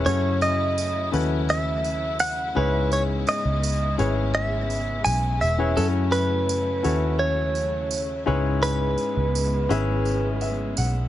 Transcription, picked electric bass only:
0, 0, Header, 1, 2, 480
1, 0, Start_track
1, 0, Key_signature, 4, "minor"
1, 0, Tempo, 714116
1, 42, Time_signature, 4, 2, 24, 8
1, 7449, End_track
2, 0, Start_track
2, 0, Title_t, "Picked electric bass"
2, 0, Program_c, 0, 34
2, 43, Note_on_c, 0, 42, 87
2, 736, Note_off_c, 0, 42, 0
2, 764, Note_on_c, 0, 39, 98
2, 1696, Note_off_c, 0, 39, 0
2, 1724, Note_on_c, 0, 37, 91
2, 2176, Note_off_c, 0, 37, 0
2, 2321, Note_on_c, 0, 37, 90
2, 2656, Note_off_c, 0, 37, 0
2, 2685, Note_on_c, 0, 32, 102
2, 3377, Note_off_c, 0, 32, 0
2, 3403, Note_on_c, 0, 35, 97
2, 3626, Note_off_c, 0, 35, 0
2, 3642, Note_on_c, 0, 28, 87
2, 3865, Note_off_c, 0, 28, 0
2, 3885, Note_on_c, 0, 42, 103
2, 4577, Note_off_c, 0, 42, 0
2, 4606, Note_on_c, 0, 39, 96
2, 5537, Note_off_c, 0, 39, 0
2, 5563, Note_on_c, 0, 37, 92
2, 6016, Note_off_c, 0, 37, 0
2, 6163, Note_on_c, 0, 37, 86
2, 6497, Note_off_c, 0, 37, 0
2, 6523, Note_on_c, 0, 32, 97
2, 7215, Note_off_c, 0, 32, 0
2, 7248, Note_on_c, 0, 35, 95
2, 7449, Note_off_c, 0, 35, 0
2, 7449, End_track
0, 0, End_of_file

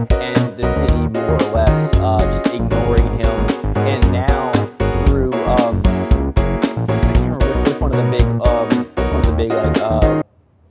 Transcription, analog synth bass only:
0, 0, Header, 1, 2, 480
1, 0, Start_track
1, 0, Key_signature, -6, "minor"
1, 0, Tempo, 521739
1, 816, Time_signature, 4, 2, 24, 8
1, 9401, End_track
2, 0, Start_track
2, 0, Title_t, "Analog synth bass"
2, 0, Program_c, 0, 38
2, 331, Note_on_c, 0, 47, 102
2, 424, Note_off_c, 0, 47, 0
2, 574, Note_on_c, 0, 35, 85
2, 666, Note_off_c, 0, 35, 0
2, 702, Note_on_c, 0, 38, 79
2, 783, Note_off_c, 0, 38, 0
2, 815, Note_on_c, 0, 39, 112
2, 987, Note_off_c, 0, 39, 0
2, 1182, Note_on_c, 0, 39, 94
2, 1263, Note_off_c, 0, 39, 0
2, 1422, Note_on_c, 0, 39, 88
2, 1503, Note_off_c, 0, 39, 0
2, 1536, Note_on_c, 0, 51, 107
2, 1708, Note_off_c, 0, 51, 0
2, 1778, Note_on_c, 0, 42, 101
2, 2017, Note_on_c, 0, 30, 101
2, 2031, Note_off_c, 0, 42, 0
2, 2189, Note_off_c, 0, 30, 0
2, 2384, Note_on_c, 0, 34, 86
2, 2464, Note_off_c, 0, 34, 0
2, 2498, Note_on_c, 0, 32, 102
2, 2588, Note_off_c, 0, 32, 0
2, 2625, Note_on_c, 0, 31, 76
2, 2705, Note_off_c, 0, 31, 0
2, 2737, Note_on_c, 0, 32, 108
2, 2909, Note_off_c, 0, 32, 0
2, 3107, Note_on_c, 0, 32, 109
2, 3187, Note_off_c, 0, 32, 0
2, 3346, Note_on_c, 0, 32, 106
2, 3426, Note_off_c, 0, 32, 0
2, 3459, Note_on_c, 0, 44, 102
2, 3630, Note_off_c, 0, 44, 0
2, 3702, Note_on_c, 0, 42, 102
2, 3872, Note_off_c, 0, 42, 0
2, 4178, Note_on_c, 0, 44, 106
2, 4268, Note_off_c, 0, 44, 0
2, 4419, Note_on_c, 0, 32, 92
2, 4509, Note_off_c, 0, 32, 0
2, 4545, Note_on_c, 0, 29, 83
2, 4625, Note_off_c, 0, 29, 0
2, 4661, Note_on_c, 0, 30, 114
2, 4831, Note_off_c, 0, 30, 0
2, 5029, Note_on_c, 0, 30, 108
2, 5107, Note_off_c, 0, 30, 0
2, 5266, Note_on_c, 0, 30, 105
2, 5346, Note_off_c, 0, 30, 0
2, 5381, Note_on_c, 0, 42, 90
2, 5551, Note_off_c, 0, 42, 0
2, 5623, Note_on_c, 0, 37, 101
2, 5792, Note_off_c, 0, 37, 0
2, 5861, Note_on_c, 0, 30, 90
2, 6031, Note_off_c, 0, 30, 0
2, 6225, Note_on_c, 0, 34, 92
2, 6305, Note_off_c, 0, 34, 0
2, 6332, Note_on_c, 0, 33, 98
2, 6424, Note_off_c, 0, 33, 0
2, 6468, Note_on_c, 0, 34, 79
2, 6547, Note_off_c, 0, 34, 0
2, 6576, Note_on_c, 0, 35, 114
2, 6748, Note_off_c, 0, 35, 0
2, 6944, Note_on_c, 0, 35, 100
2, 7025, Note_off_c, 0, 35, 0
2, 7185, Note_on_c, 0, 35, 103
2, 7265, Note_off_c, 0, 35, 0
2, 7298, Note_on_c, 0, 47, 102
2, 7469, Note_off_c, 0, 47, 0
2, 7540, Note_on_c, 0, 46, 96
2, 7710, Note_off_c, 0, 46, 0
2, 8020, Note_on_c, 0, 47, 109
2, 8110, Note_off_c, 0, 47, 0
2, 8259, Note_on_c, 0, 35, 83
2, 8349, Note_off_c, 0, 35, 0
2, 8386, Note_on_c, 0, 38, 86
2, 8466, Note_off_c, 0, 38, 0
2, 8499, Note_on_c, 0, 39, 114
2, 8670, Note_off_c, 0, 39, 0
2, 8869, Note_on_c, 0, 39, 104
2, 8948, Note_off_c, 0, 39, 0
2, 9109, Note_on_c, 0, 39, 88
2, 9188, Note_off_c, 0, 39, 0
2, 9220, Note_on_c, 0, 51, 97
2, 9390, Note_off_c, 0, 51, 0
2, 9401, End_track
0, 0, End_of_file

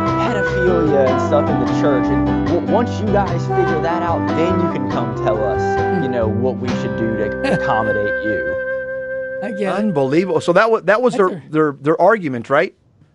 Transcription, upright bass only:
0, 0, Header, 1, 2, 480
1, 0, Start_track
1, 0, Key_signature, 0, "major"
1, 0, Tempo, 401338
1, 71, Time_signature, 4, 2, 24, 8
1, 4871, Tempo, 423131
1, 6791, Tempo, 469484
1, 13912, End_track
2, 0, Start_track
2, 0, Title_t, "Upright bass"
2, 0, Program_c, 0, 32
2, 68, Note_on_c, 0, 36, 86
2, 515, Note_off_c, 0, 36, 0
2, 551, Note_on_c, 0, 36, 85
2, 997, Note_off_c, 0, 36, 0
2, 1030, Note_on_c, 0, 43, 78
2, 1701, Note_off_c, 0, 43, 0
2, 1748, Note_on_c, 0, 36, 81
2, 1972, Note_off_c, 0, 36, 0
2, 1985, Note_on_c, 0, 36, 82
2, 2433, Note_off_c, 0, 36, 0
2, 2462, Note_on_c, 0, 36, 83
2, 2911, Note_off_c, 0, 36, 0
2, 2942, Note_on_c, 0, 43, 81
2, 3617, Note_off_c, 0, 43, 0
2, 3664, Note_on_c, 0, 36, 74
2, 3888, Note_off_c, 0, 36, 0
2, 3901, Note_on_c, 0, 36, 86
2, 4579, Note_off_c, 0, 36, 0
2, 4625, Note_on_c, 0, 43, 63
2, 4853, Note_off_c, 0, 43, 0
2, 4868, Note_on_c, 0, 43, 74
2, 5086, Note_off_c, 0, 43, 0
2, 5335, Note_on_c, 0, 43, 78
2, 5778, Note_off_c, 0, 43, 0
2, 5810, Note_on_c, 0, 36, 86
2, 6496, Note_off_c, 0, 36, 0
2, 6538, Note_on_c, 0, 43, 67
2, 6772, Note_off_c, 0, 43, 0
2, 6788, Note_on_c, 0, 43, 63
2, 7002, Note_off_c, 0, 43, 0
2, 7249, Note_on_c, 0, 43, 75
2, 7691, Note_off_c, 0, 43, 0
2, 7720, Note_on_c, 0, 36, 70
2, 11641, Note_off_c, 0, 36, 0
2, 13912, End_track
0, 0, End_of_file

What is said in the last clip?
pedophilia and stuff in the church, and w- once you guys figure that out, then you can come tell us, Hmm. you know, what we should do to accommodate you. I get. Unbelievable. So that was that was their, their their argument, right?